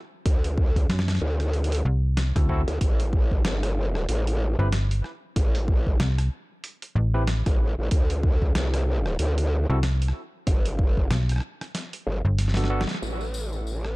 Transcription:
0.26 0.87 D2 loud
0.26 kick loud
0.26 closed hi-hat medium
0.44 closed hi-hat medium
0.58 kick loud
0.76 kick medium
0.76 closed hi-hat soft
0.90 1.19 F#2 loud
0.90 snare loud
0.90 closed hi-hat medium
0.99 snare medium
1.08 cross-stick medium
1.08 snare medium
1.08 closed hi-hat soft
1.10 closed hi-hat soft
1.15 snare medium
1.15 closed hi-hat soft
1.17 closed hi-hat soft
1.19 1.83 D2 loud
1.19 closed hi-hat soft
1.40 cross-stick soft
1.40 closed hi-hat soft
1.53 closed hi-hat soft
1.64 closed hi-hat soft
1.72 closed hi-hat medium
1.75 closed hi-hat medium
1.85 2.33 C2 medium
2.17 snare loud
2.17 closed hi-hat medium
2.36 2.65 D2 medium
2.36 2.47 C4 medium
2.36 2.47 E4 medium
2.36 2.47 F#4 medium
2.36 2.47 A4 medium
2.36 kick loud
2.36 cross-stick soft
2.36 closed hi-hat medium
2.49 2.61 C4 medium
2.49 2.60 E4 medium
2.49 2.60 F#4 medium
2.49 2.60 A4 loud
2.49 kick medium
2.68 2.79 D2 medium
2.68 closed hi-hat soft
2.81 3.43 A1 loud
2.81 kick loud
2.81 closed hi-hat medium
3.00 closed hi-hat soft
3.13 kick loud
3.31 kick medium
3.45 4.06 G1 medium
3.45 snare loud
3.45 closed hi-hat medium
3.63 cross-stick medium
3.63 closed hi-hat medium
3.95 cross-stick soft
4.09 4.56 A1 loud
4.09 closed hi-hat medium
4.27 closed hi-hat soft
4.59 5.02 G1 loud
4.59 4.67 C4 medium
4.59 4.67 E4 medium
4.59 4.67 G4 medium
4.59 4.67 B4 loud
4.72 snare loud
4.72 closed hi-hat medium
4.91 closed hi-hat medium
5.04 cross-stick soft
5.36 5.98 A1 loud
5.36 kick loud
5.36 closed hi-hat medium
5.55 closed hi-hat medium
5.68 kick loud
5.87 kick medium
6.00 6.30 C2 medium
6.00 snare loud
6.00 closed hi-hat medium
6.18 cross-stick medium
6.18 closed hi-hat medium
6.64 closed hi-hat medium
6.82 closed hi-hat soft
6.95 7.43 A1 loud
7.14 7.23 C4 medium
7.14 7.23 E4 medium
7.14 7.23 G4 medium
7.14 7.23 B4 loud
7.27 snare loud
7.27 closed hi-hat medium
7.46 7.75 A1 loud
7.46 kick loud
7.46 cross-stick soft
7.46 closed hi-hat soft
7.78 7.89 A1 loud
7.91 8.53 D2 loud
7.91 kick loud
7.91 closed hi-hat medium
8.10 closed hi-hat soft
8.23 kick loud
8.42 kick medium
8.55 9.17 C2 medium
8.55 snare loud
8.55 closed hi-hat medium
8.74 cross-stick medium
8.74 closed hi-hat medium
9.06 cross-stick medium
9.19 9.67 D2 medium
9.19 closed hi-hat medium
9.38 closed hi-hat soft
9.69 10.13 C2 medium
9.69 9.78 C4 medium
9.69 9.78 E4 medium
9.69 9.78 F#4 medium
9.69 9.78 A4 loud
9.83 snare loud
9.83 closed hi-hat medium
10.02 closed hi-hat medium
10.08 cross-stick soft
10.47 11.09 G1 loud
10.47 kick loud
10.47 closed hi-hat medium
10.65 closed hi-hat medium
10.79 kick loud
10.97 kick medium
11.11 11.40 B1 loud
11.11 snare loud
11.11 closed hi-hat medium
11.29 cross-stick soft
11.29 closed hi-hat medium
11.32 cross-stick soft
11.36 cross-stick soft
11.38 cross-stick soft
11.40 cross-stick soft
11.61 cross-stick medium
11.61 closed hi-hat soft
11.75 snare medium
11.75 closed hi-hat medium
11.93 closed hi-hat medium
12.07 12.22 G1 loud
12.25 12.86 G1 loud
12.38 snare soft
12.38 closed hi-hat medium
12.48 snare soft
12.54 12.68 B3 medium
12.54 12.68 D4 medium
12.54 12.68 F#4 medium
12.54 12.68 A4 medium
12.54 snare medium
12.57 snare soft
12.57 closed hi-hat medium
12.64 snare medium
12.70 12.82 B3 medium
12.70 12.82 D4 medium
12.70 12.82 F#4 medium
12.70 12.82 A4 loud
12.81 snare medium
12.87 snare medium
12.87 closed hi-hat soft
12.91 snare medium
12.94 snare medium
13.02 13.96 A1 medium
13.02 tambourine soft
13.21 tambourine soft
13.34 tambourine medium
13.53 tambourine soft
13.67 tambourine soft
13.85 cross-stick soft

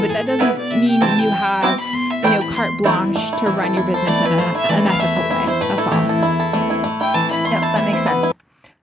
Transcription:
0.00 0.10 A4 medium
0.09 0.38 A2 medium
0.09 0.26 G#4 medium
0.27 0.42 A4 medium
0.39 0.69 B2 medium
0.39 0.49 B3 medium
0.39 0.48 B3 medium
0.39 0.50 E4 medium
0.39 0.48 E4 medium
0.39 0.50 B4 medium
0.39 0.57 B4 medium
0.39 0.50 G#5 medium
0.57 0.72 D5 medium
0.71 1.29 C3 medium
0.71 0.87 E5 medium
0.88 1.03 G5 medium
1.00 1.30 E3 medium
1.00 1.30 G3 medium
1.00 1.11 C4 medium
1.00 1.09 C4 medium
1.00 1.31 C4 medium
1.00 1.11 E4 medium
1.00 1.09 E4 medium
1.00 1.31 E4 medium
1.00 1.11 C5 medium
1.00 1.11 G5 loud
1.00 1.20 A5 medium
1.19 1.62 G5 loud
1.32 1.61 F2 medium
1.62 1.92 B2 medium
1.62 1.72 C4 medium
1.62 1.70 C4 medium
1.62 1.72 E4 medium
1.62 1.70 E4 medium
1.62 1.73 C5 medium
1.62 1.73 G5 medium
1.62 1.78 D6 medium
1.80 1.95 B5 medium
1.93 2.52 A2 medium
1.93 2.12 C6 medium
2.10 2.26 E5 medium
2.22 2.53 E3 medium
2.22 2.53 G3 medium
2.22 2.33 A3 medium
2.22 2.31 A3 medium
2.22 2.53 C4 medium
2.22 2.33 E4 medium
2.22 2.32 E4 medium
2.22 2.53 E4 medium
2.22 2.34 C5 medium
2.22 2.34 G5 loud
2.22 2.42 G5 medium
2.41 2.54 B5 medium
2.54 3.13 E2 medium
2.54 2.65 C6 medium
2.84 3.14 E3 medium
2.84 3.14 G3 medium
2.84 2.94 A3 medium
2.84 2.93 A3 medium
2.84 3.14 C4 medium
2.84 2.95 E4 medium
2.84 3.15 E4 medium
2.84 2.93 E4 medium
2.84 2.95 C5 medium
2.84 2.95 G5 medium
3.15 3.74 A2 medium
3.15 4.07 A3 medium
3.33 3.46 E4 medium
3.46 3.75 E3 medium
3.46 3.76 A3 loud
3.46 3.76 C4 medium
3.46 3.77 E4 medium
3.46 3.76 E4 medium
3.63 3.94 A4 medium
3.77 4.35 E2 medium
3.77 4.25 E4 medium
3.94 5.34 A4 medium
3.94 4.09 C5 medium
4.07 4.24 E3 medium
4.07 4.38 A3 medium
4.07 4.24 A3 medium
4.07 4.24 C4 medium
4.07 4.24 E4 medium
4.07 4.27 D5 medium
4.25 4.38 C4 soft
4.25 4.55 E4 medium
4.25 4.38 E4 medium
4.25 4.40 B4 medium
4.38 4.97 A2 medium
4.38 4.99 A3 medium
4.38 4.55 C5 medium
4.55 4.86 E4 medium
4.55 4.71 E5 loud
4.69 4.98 E3 medium
4.69 6.09 E3 medium
4.69 4.99 A3 medium
4.69 4.99 C4 loud
4.69 4.99 E4 medium
4.69 4.86 D5 medium
4.86 5.16 E4 medium
4.86 5.01 F5 loud
4.99 5.58 E2 medium
4.99 5.61 A3 medium
4.99 5.47 E5 medium
5.16 5.30 E4 medium
5.30 5.47 E3 medium
5.30 5.47 A3 medium
5.30 5.47 C4 medium
5.30 5.47 E4 medium
5.30 5.46 E4 loud
5.47 5.61 C4 medium
5.47 5.78 E4 medium
5.47 5.60 E4 medium
5.47 5.63 C5 medium
5.61 6.19 A2 medium
5.61 6.53 A3 medium
5.61 5.79 B4 medium
5.78 5.92 E4 medium
5.78 5.93 A4 medium
5.91 6.21 E3 medium
5.91 6.21 A3 medium
5.91 6.21 C4 medium
5.91 6.22 E4 medium
5.91 6.21 E4 loud
5.91 6.08 G4 medium
6.08 6.79 E4 medium
6.08 6.38 A4 medium
6.22 6.81 E2 medium
6.22 6.70 E4 medium
6.40 6.81 A4 medium
6.53 6.82 E3 medium
6.53 6.83 A3 medium
6.53 6.82 A3 medium
6.53 6.83 C4 medium
6.53 6.83 E4 medium
6.70 7.01 E4 medium
6.84 7.42 A2 medium
6.84 7.28 A3 medium
7.00 7.31 E4 medium
7.00 7.16 G5 medium
7.14 7.43 E3 medium
7.14 8.32 E3 medium
7.14 7.43 A3 medium
7.14 7.44 C4 medium
7.14 7.44 E4 loud
7.14 7.30 A5 loud
7.30 7.62 E4 medium
7.30 7.46 B5 loud
7.45 8.03 E2 medium
7.45 7.89 A3 medium
7.45 7.64 C6 medium
7.62 7.76 E4 medium
7.62 7.77 A5 medium
7.75 8.04 E3 medium
7.75 8.05 A3 medium
7.75 8.05 C4 loud
7.75 7.93 E4 medium
7.75 8.05 E4 loud
7.75 7.95 E5 medium
7.93 8.23 E4 medium
7.93 8.08 C5 medium
8.06 8.32 E2 medium
8.06 8.32 B3 medium
8.06 8.32 B4 medium
8.23 8.32 E4 medium

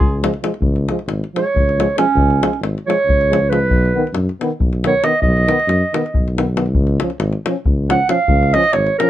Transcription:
0.00 0.33 C#2 medium
0.00 0.39 F4 medium
0.00 0.39 G#4 loud
0.00 davul low medium
0.23 0.31 F3 medium
0.23 0.31 G#3 medium
0.23 davul high medium
0.34 davul high soft
0.43 0.51 F3 soft
0.43 0.51 G#3 medium
0.43 davul high medium
0.54 davul high soft
0.61 0.87 C#2 medium
0.61 davul low medium
0.76 davul high soft
0.89 0.98 F3 soft
0.89 0.97 G#3 medium
0.89 davul high medium
0.99 davul high soft
1.07 1.21 G#1 medium
1.07 davul high medium
1.24 davul high soft
1.35 1.43 F3 soft
1.35 1.45 G#3 soft
1.35 1.94 C#5 medium
1.35 davul high medium
1.55 1.89 C#2 medium
1.55 davul low medium
1.69 davul high soft
1.79 1.87 F3 medium
1.79 1.87 G#3 medium
1.79 davul high medium
1.97 2.06 F3 medium
1.97 2.05 G#3 medium
1.97 2.59 C#4 medium
1.97 davul high medium
2.15 2.41 C#2 loud
2.15 davul low medium
2.30 davul high soft
2.42 2.50 F3 medium
2.42 2.51 G#3 medium
2.42 davul high medium
2.53 davul high soft
2.60 2.75 G#1 medium
2.60 davul high medium
2.78 davul high soft
2.86 2.95 F3 medium
2.86 2.96 G#3 medium
2.86 3.50 C#5 medium
2.86 davul high medium
3.05 3.69 C#2 medium
3.09 davul low medium
3.21 davul high soft
3.31 3.39 F3 medium
3.31 3.38 G#3 medium
3.31 davul high medium
3.49 3.58 F3 medium
3.49 3.59 G#3 medium
3.49 4.15 B4 medium
3.49 davul high medium
3.67 3.93 B1 loud
3.67 davul low medium
3.85 davul high soft
3.94 4.04 D#3 medium
3.94 4.03 B3 medium
4.07 davul high soft
4.13 4.28 F#2 medium
4.13 davul high medium
4.29 davul high soft
4.41 4.50 D#3 medium
4.41 4.49 B3 medium
4.41 davul high medium
4.60 4.94 B1 medium
4.60 davul low medium
4.73 davul high soft
4.84 4.92 D#3 medium
4.84 4.93 B3 medium
4.84 5.06 C#5 medium
4.84 davul high medium
5.04 5.11 D#3 medium
5.04 5.13 B3 medium
5.04 5.21 D#5 medium
5.04 davul high medium
5.22 5.48 B1 loud
5.22 6.33 D#5 medium
5.22 davul low medium
5.37 davul high soft
5.47 5.55 D#3 medium
5.47 5.57 B3 medium
5.47 davul high medium
5.60 davul high soft
5.67 5.82 F#2 medium
5.67 davul high medium
5.93 6.02 D#3 medium
5.93 6.02 B3 medium
5.93 davul high medium
6.06 davul high soft
6.14 6.74 B1 medium
6.14 davul low medium
6.28 davul high soft
6.36 6.44 D#3 medium
6.36 6.45 B3 medium
6.36 davul high medium
6.55 6.63 D#3 soft
6.55 6.64 B3 medium
6.55 davul high medium
6.66 davul high soft
6.73 6.99 C#2 loud
6.73 davul low medium
6.87 davul high soft
7.00 7.10 F3 medium
7.00 7.10 C#4 soft
7.00 davul high medium
7.10 davul high soft
7.19 7.34 G#1 medium
7.19 davul high medium
7.33 davul high soft
7.46 7.54 F3 medium
7.46 7.56 C#4 medium
7.46 davul high medium
7.66 8.00 C#2 medium
7.66 davul low medium
7.90 7.98 F3 medium
7.90 7.98 C#4 soft
7.90 8.08 F#5 medium
7.90 davul high medium
8.09 8.18 F3 medium
8.09 8.17 C#4 medium
8.09 8.55 F5 medium
8.09 davul high medium
8.28 8.54 C#2 medium
8.28 davul low medium
8.43 davul high soft
8.53 8.64 F3 medium
8.53 8.62 C#4 medium
8.53 8.74 D#5 loud
8.53 davul high medium
8.64 davul high soft
8.73 8.89 G#1 medium
8.73 8.98 C#5 medium
8.73 davul high medium
8.87 davul high soft
8.98 9.09 F3 medium
8.98 9.08 C#4 medium
8.98 9.09 A#4 medium
8.98 davul high medium

